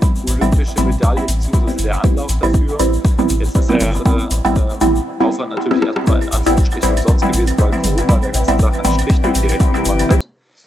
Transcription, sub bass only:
0.27 0.37 A1 loud
0.41 0.58 A1 medium
0.78 0.96 A1 loud
1.28 1.47 A1 medium
1.79 1.97 G1 medium
2.29 2.39 A1 loud
2.43 2.60 A1 medium
2.79 2.98 A1 loud
3.30 3.48 A1 medium
3.80 3.99 G1 medium
4.31 4.41 A1 loud
4.45 4.62 A1 medium
4.81 5.00 A1 loud
6.33 6.42 A1 loud
6.47 6.63 A1 medium
6.83 7.01 A1 medium
7.33 7.52 A1 medium
7.84 8.02 G1 medium
8.34 8.44 A1 loud
8.48 8.65 A1 medium
8.85 9.03 A1 loud
9.35 9.54 A1 medium
9.85 10.04 G1 medium

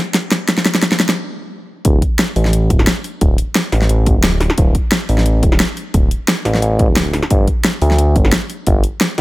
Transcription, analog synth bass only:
1.85 2.01 D1 loud
2.36 2.72 A1 medium
2.70 2.86 D1 medium
3.21 3.37 D1 loud
3.72 3.89 A1 medium
3.90 4.17 A1 loud
4.16 4.48 D1 medium
4.58 4.73 D1 loud
5.09 5.45 A1 medium
5.43 5.59 D1 medium
5.94 6.10 D1 loud
6.45 6.61 A1 medium
6.62 6.90 A1 loud
6.89 7.21 D1 medium
7.31 7.46 G1 loud
7.82 8.17 D2 medium
8.16 8.31 G1 medium
8.67 8.82 G1 loud

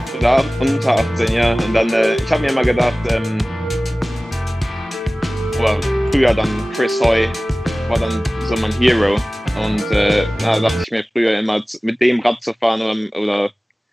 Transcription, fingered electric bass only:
0.21 0.34 A#1 medium
0.37 0.61 A1 medium
0.68 1.00 A2 medium
0.98 1.22 F2 medium
1.28 1.76 A#1 medium
2.18 2.43 A#1 medium
2.63 2.76 A#1 medium
2.79 3.04 A1 medium
3.09 3.42 A2 medium
3.40 3.72 F2 medium
3.70 4.19 A#1 medium
4.31 4.80 F1 medium
5.07 5.19 F1 medium
5.23 5.47 G1 medium
5.53 5.77 F1 medium
5.83 6.07 C2 medium
6.14 6.62 A1 medium
7.04 7.29 F1 medium
7.49 7.62 F1 medium
7.65 7.89 E1 medium
7.95 8.20 E2 medium
8.26 8.50 C2 medium
8.57 9.06 F1 medium
9.48 9.72 A#1 medium
9.92 10.05 A#1 medium
10.08 10.32 A1 medium
10.38 10.70 A2 medium
10.68 10.84 F2 medium

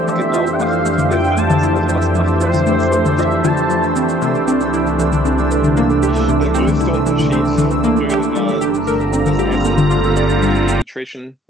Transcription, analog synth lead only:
0.08 0.54 E5 loud
0.53 0.62 G5 medium
0.60 1.11 F5 loud
1.12 1.39 G5 loud
1.37 1.89 A5 loud
2.41 3.20 C5 medium
3.18 3.46 E5 loud
3.44 4.22 A5 loud

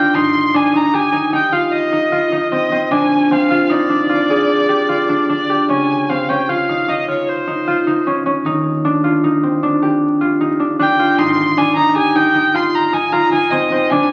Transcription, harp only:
0.00 1.40 C4 medium
0.00 0.21 D4 medium
0.00 1.52 F4 medium
0.00 0.93 G4 medium
0.15 0.60 D#4 medium
0.54 0.80 D4 medium
0.74 1.12 D#4 medium
0.93 3.29 G4 medium
1.12 1.32 D#4 medium
1.33 1.92 D#4 medium
1.52 2.12 F4 medium
1.92 2.32 D#4 medium
2.12 3.50 F4 medium
2.32 2.97 D#4 medium
2.52 2.71 C4 medium
2.72 3.31 C4 medium
2.91 3.76 D4 medium
3.31 5.76 C4 medium
3.50 4.09 F4 medium
3.70 3.96 D#4 medium
3.90 5.08 D4 medium
4.09 4.88 F4 medium
4.30 4.75 G#4 medium
4.69 5.49 G4 medium
4.89 6.48 F4 medium
5.09 5.29 D4 medium
5.29 5.76 D4 medium
5.50 7.85 G4 medium
5.70 6.15 C#4 medium
6.09 6.35 C4 medium
6.29 8.06 C#4 medium
6.49 7.08 F4 medium
6.69 6.88 D#4 medium
6.88 7.47 D#4 medium
7.08 7.67 F4 medium
7.47 7.87 D#4 medium
7.68 9.03 F4 medium
7.87 8.45 D#4 medium
8.07 8.25 C#4 medium
8.26 8.91 C#4 medium
8.46 8.91 D#4 medium
8.85 9.30 D4 medium
9.04 10.20 F4 medium
9.24 9.69 D#4 medium
9.43 12.43 C4 medium
9.63 10.47 D4 medium
9.82 11.95 G4 medium
10.21 10.99 F4 medium
10.41 10.66 D#4 medium
10.60 10.79 D4 medium
10.79 11.25 D4 medium
10.99 12.54 F4 medium
11.19 11.63 D#4 loud
11.57 11.83 D4 medium
11.77 12.15 D#4 medium
11.96 14.13 G4 medium
12.15 12.34 D#4 medium
12.34 12.92 D#4 medium
12.54 13.12 F4 medium
12.93 13.32 D#4 medium
13.13 14.13 F4 medium
13.32 13.98 D#4 medium
13.52 13.71 C4 medium
13.72 14.13 C4 medium
13.92 14.13 D4 loud

